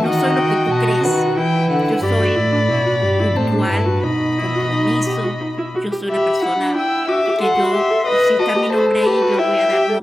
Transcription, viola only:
\new Staff \with { instrumentName = "Viola" } { \time 3/4 \key e \minor \tempo 4 = 90 fis'2 e'4 | g'16 fis'16 e'16 d'16 e'16 fis'16 g'16 e'16 c'16 d'16 e'16 fis'16 | dis'8 e'16 fis'16 dis'8 g'16 fis'16 dis'16 e'16 fis'16 g'16 | g'8 e'16 d'16 e'8 fis'16 g'16 a'16 fis'16 g'16 a'16 |
b'8 fis'16 g'16 a'8 g'16 fis'16 e'8 g'16 a'16 | }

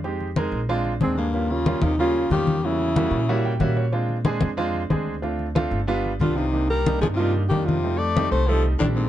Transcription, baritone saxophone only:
\new Staff \with { instrumentName = "Baritone saxophone" } { \clef bass \time 4/4 \key bes \mixolydian \tempo 4 = 185 r2. aes,8 g,8~ | g,8 des4 c8 des4 ees4 | cis2. r4 | r1 |
r2. d8 c8~ | c8 g4 f16. c32 c8 r8 ees8 c8~ | c8 a4 a8 f8 r8 a,8 aes,8 | }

